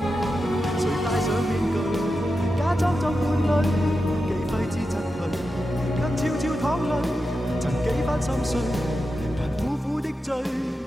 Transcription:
Already playing: F1 F2 B3 G#4 C#5
0.41 F#1 F#2 A#3 F#4 A#4
0.99 A#3
1.56 G#3 E4
2.16 A#3
2.76 F#2 B3 D#4 B4
3.38 G#3
4.03 F#3 A#4
4.69 C#4
5.35 B1 B2 F#3 C#4 D#5
6.72 B2 B3
8.05 D#3
9.35 G#3

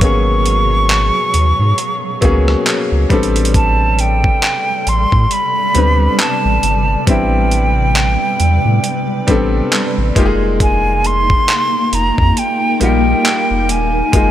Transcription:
Already playing: B2 F#3 A#3 B3 C#4 G#4 A#4 C#5
0.00 G#1 F#3 A#3 B3 C#4 C#6, kick, closed hi-hat
0.04 G#4
0.46 closed hi-hat
0.89 clap, closed hi-hat
1.34 D#2, closed hi-hat
1.59 G#2
1.78 closed hi-hat
2.21 C#2 F#3 A#3 B3 C#4 G#4, kick, closed hi-hat
2.48 cross-stick
2.66 clap, closed hi-hat
2.92 C#2
3.09 A1 C3 G3 B3 C4 D4 A4 D5, kick, closed hi-hat
3.23 closed hi-hat
3.36 closed hi-hat
3.45 closed hi-hat
3.54 A5, kick, closed hi-hat
3.99 G5, closed hi-hat
4.24 kick
4.42 clap, closed hi-hat
4.87 A1 C6, closed hi-hat
5.12 A2, kick
5.31 B5, closed hi-hat
5.74 D2 G3 B3 C4 D4 B4, closed hi-hat
6.19 A5, clap, closed hi-hat
6.45 A1
6.63 G1 B4, closed hi-hat
7.06 A1 G3 B3 C4 D4 E4 G5, kick, closed hi-hat
7.51 closed hi-hat
7.95 clap, closed hi-hat
8.40 E2, closed hi-hat
8.65 A2
8.84 closed hi-hat
9.27 A1 G3 B3 C4 D4 A4, kick, closed hi-hat
9.72 clap, closed hi-hat
9.98 A1
10.15 F1 G#3 A#3 D#4 F4 G4 A#4 F5, kick, closed hi-hat
10.26 G#4
10.60 G#5, kick, closed hi-hat
11.04 C6, closed hi-hat
11.30 kick
11.48 clap, closed hi-hat
11.93 F1 A#5, closed hi-hat
12.18 F2, kick
12.37 G5, closed hi-hat
12.80 A#1 G3 A#3 D#4 F4 G4 G5, closed hi-hat
13.25 clap, closed hi-hat
13.51 F1
13.69 D#1 G#5, closed hi-hat
14.12 F1 G#3 A#3 D#4 F4 G#4, kick, closed hi-hat

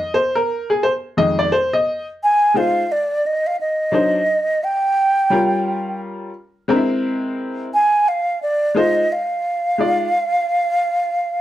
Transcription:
Already playing: D#5
0.14 C5
0.35 A#4
0.70 G#4
0.83 C5
1.17 F2 D#3 G#3 D#5
1.39 D5
1.52 C5
1.73 D#5
2.23 G#5
2.54 G#3 D#4 F4 C5 F5
2.92 D5
3.26 D#5
3.47 F5
3.61 D#5
3.92 F#3 D4 D#4 C5
4.64 G5
5.30 G3 C#4 F4 A#4
6.68 G#3 C4 D4 A#4
6.76 E4
7.74 G#5
8.08 F5
8.42 D5
8.75 G#3 D#4 F4 C5 D#5
9.12 F5
9.78 G#3 D#4 F4 D5

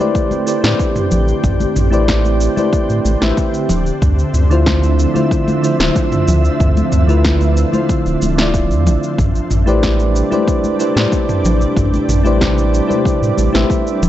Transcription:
Already playing: D3 C4 G4
0.00 A3 E4 G4 B4 C5 D5
0.15 kick, cabasa
0.31 high conga, cabasa
0.46 A3 E4 G4 B4 C5 D5, cabasa
0.61 A2 A3 E4 G4 B4, snare, cabasa
0.66 C5 D5
0.79 kick, cabasa
0.96 mid tom, cabasa
1.11 A1, low conga, cabasa
1.28 cabasa
1.44 A1, kick, mid tom, cabasa
1.60 high conga, cabasa
1.76 A1, mid tom, cabasa
1.91 A3 E4 G4 B4 C5 D5, cabasa
2.08 kick, snare, cabasa
2.25 cabasa
2.41 cabasa
2.56 A3 E4 G4 B4 C5 D5, high conga, cabasa
2.73 kick, cabasa
2.90 A2, cabasa
3.05 A1, high conga, cabasa
3.21 A1 A3 E4 G4 B4 C5 E5, snare, cabasa
3.37 kick, cabasa
3.54 cabasa
3.69 D1 F3 E5, low conga, cabasa
3.86 cabasa
4.02 D2, kick, mid tom, cabasa
4.19 cabasa
4.34 D2, mid tom, cabasa
4.50 D3 A3 E4 F4 C5, cabasa
4.66 kick, snare, cabasa
4.83 cabasa
4.99 cabasa
5.14 D3 A3 E4 F4 C5, high conga, cabasa
5.31 kick, cabasa
5.48 high conga, cabasa
5.62 D3 A3 E4 F4 C5, cabasa
5.77 D1 D3 A3 E4, snare, cabasa
5.82 F4 C5
5.96 kick, cabasa
6.12 mid tom, cabasa
6.28 D2, low conga, cabasa
6.45 cabasa
6.60 D2, kick, mid tom, cabasa
6.77 high conga, cabasa
6.92 D2, mid tom, cabasa
7.07 D3 A3 E4 F4 B4, cabasa
7.25 kick, snare, cabasa
7.41 cabasa
7.57 cabasa
7.72 D3 A3 E4 F4 C5, high conga, cabasa
7.89 kick, cabasa
8.06 D1, cabasa
8.22 D1, high conga, cabasa
8.36 D3 A3 E4, snare, cabasa
8.40 F4 D5
8.54 kick, cabasa
8.70 F2, cabasa
8.86 A1, low conga, cabasa
9.03 cabasa
9.18 A1 C3 G3 D4, kick, mid tom, cabasa
9.35 cabasa
9.51 A1, mid tom, cabasa
9.66 A3 E4 G4 B4 C5 D5, cabasa
9.83 kick, snare, cabasa
10.00 cabasa
10.16 cabasa
10.31 A3 E4 G4 B4 C5 D5, high conga, cabasa
10.48 kick, cabasa
10.64 high conga, cabasa
10.79 A3 E4 G4 B4 C5 D5, cabasa
10.94 A2 A3 E4 G4 B4, snare, cabasa
10.99 C5 D5
11.12 kick, cabasa
11.29 mid tom, cabasa
11.44 A1, low conga, cabasa
11.61 cabasa
11.77 A1, kick, mid tom, cabasa
11.94 high conga, cabasa
12.08 A1, mid tom, cabasa
12.23 A3 E4 G4 B4 C5 D5, cabasa
12.41 kick, snare, cabasa
12.58 cabasa
12.74 cabasa
12.87 A3 E4 G4 B4 C5 D5, high conga, cabasa
13.05 kick, cabasa
13.22 A2, cabasa
13.37 A1, high conga, cabasa
13.53 A1 A3 E4 G4 B4 C5 E5, snare, cabasa
13.70 kick, cabasa
13.87 cabasa
14.01 D1 D3 F3 C4 E5, low conga, cabasa

